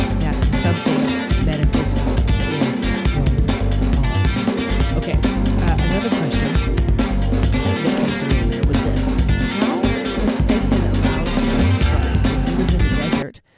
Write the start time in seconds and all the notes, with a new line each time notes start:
Already playing: G3 A#3 F4 A4
0.09 G1, closed hi-hat
0.20 closed hi-hat
0.31 snare, high conga
0.42 kick, closed hi-hat
0.53 D4, snare
0.64 G2, snare, closed hi-hat, high conga
0.75 G3, closed hi-hat
0.86 G3, snare, closed hi-hat
0.91 snare, closed hi-hat
0.97 snare, closed hi-hat
1.03 snare, closed hi-hat
1.08 A#3, closed hi-hat, high conga
1.19 D4
1.30 G1 G3, kick, closed hi-hat
1.41 G1, closed hi-hat, high conga
1.52 closed hi-hat
1.63 G1, kick
1.73 G3, snare, closed hi-hat, high conga
1.85 G1
1.96 snare, closed hi-hat
2.06 snare, high conga
2.17 kick, closed hi-hat
2.29 D4, kick
2.39 snare, closed hi-hat, high conga
2.51 G3
2.61 G3, snare, closed hi-hat
2.73 closed hi-hat
2.82 G1 A#3, snare, closed hi-hat, high conga
2.94 D4, snare
3.05 G1 G3, kick, closed hi-hat
3.17 G1, high conga
3.26 kick, closed hi-hat
3.38 G1, kick
3.48 G3, snare, closed hi-hat, high conga
3.60 G1, closed hi-hat
3.71 closed hi-hat
3.81 snare, high conga
3.93 kick, closed hi-hat
4.04 D4, closed hi-hat
4.14 G2, closed hi-hat, high conga
4.25 G3, kick
4.36 G3, snare, closed hi-hat
4.47 snare, closed hi-hat
4.58 A#3, high conga, low conga
4.69 G1 D4, snare, closed hi-hat
4.80 G1 G3 A#4, kick, closed hi-hat
4.91 G1, closed hi-hat, high conga
5.02 closed hi-hat
5.14 G1, kick
5.23 G3, snare, closed hi-hat, high conga
5.35 G1
5.46 snare, closed hi-hat
5.57 snare, high conga
5.68 kick, closed hi-hat
5.79 D4, kick
5.90 snare, closed hi-hat, high conga
6.01 G3
6.12 G3, snare, closed hi-hat
6.23 closed hi-hat
6.33 G1 A#3, snare, closed hi-hat, high conga
6.44 D4, snare
6.55 G1 G3, kick, closed hi-hat
6.66 G1, high conga
6.77 kick, closed hi-hat
6.89 G1, kick
6.99 G3, snare, closed hi-hat, high conga
7.10 G1, closed hi-hat
7.22 closed hi-hat
7.32 snare, high conga
7.43 kick, closed hi-hat
7.54 D4, snare
7.65 G2, snare, closed hi-hat, high conga
7.75 G3, closed hi-hat
7.87 G3, snare, closed hi-hat
7.92 snare, closed hi-hat
7.98 snare, closed hi-hat
8.03 snare, closed hi-hat
8.09 A#3, closed hi-hat, high conga
8.20 D4
8.30 G1 G3, kick, closed hi-hat
8.42 G1, closed hi-hat, high conga
8.52 closed hi-hat
8.63 G1, kick
8.74 G3, snare, closed hi-hat, high conga
8.86 G1
8.96 snare, closed hi-hat
9.07 snare, high conga
9.19 kick, closed hi-hat
9.29 D4, kick
9.40 snare, closed hi-hat, high conga
9.51 G3
9.61 G3, snare, closed hi-hat
9.73 closed hi-hat
9.83 G1 A#3, snare, closed hi-hat, high conga
9.95 D4
10.06 G1 G3, snare, closed hi-hat
10.17 G1, snare, high conga
10.28 snare, closed hi-hat
10.40 G1, kick
10.49 G3, snare, closed hi-hat, high conga
10.61 G1, closed hi-hat
10.72 snare, closed hi-hat
10.83 high conga
10.93 snare, closed hi-hat
11.04 D4, snare, closed hi-hat
11.15 D1, high conga
11.26 D1 F3, snare, closed hi-hat
11.37 G3, snare, closed hi-hat
11.43 snare, closed hi-hat
11.48 G3, snare, closed hi-hat
11.54 snare, closed hi-hat
11.59 G2 G3, snare, closed hi-hat, high conga, low conga
11.70 C4
11.81 G1 F3 G3 A#3 G4, kick, closed hi-hat, crash, sub drop
11.92 G1, closed hi-hat
12.03 closed hi-hat, high conga
12.14 G1, kick, low conga
12.25 G3, snare, closed hi-hat
12.36 G1
12.47 snare, closed hi-hat, high conga
12.58 snare
12.69 kick, closed hi-hat
12.80 D4, kick, high conga, low conga
12.90 snare, closed hi-hat, low conga
13.02 G3
13.12 G3, snare, closed hi-hat, high conga